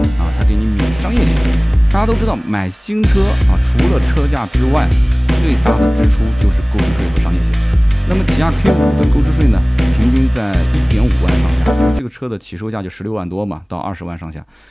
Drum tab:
CC |--------------------------------|x-------------------------------|--------------------------------|--------------------------------|
RD |x---x---x---xxxxx---x-----------|x---x---x---x-x-x-----x-x---x---|x---x---x---x---x---x---x---x---|x---x---x---x-x-x-----x-x---x---|
HH |--------------------------------|--------------------o-----------|--------------------------------|--------------------o-----------|
SD |--------o-o-oooo------o---------|--------o-o-------o-----o-o-----|--------o-o-----------o-o-o-----|--------o-o-------o-----o-o-----|
BD |o---o-------------o-------------|o---o---------------o-----------|o---o-------------o-------------|o---o---------------o-----------|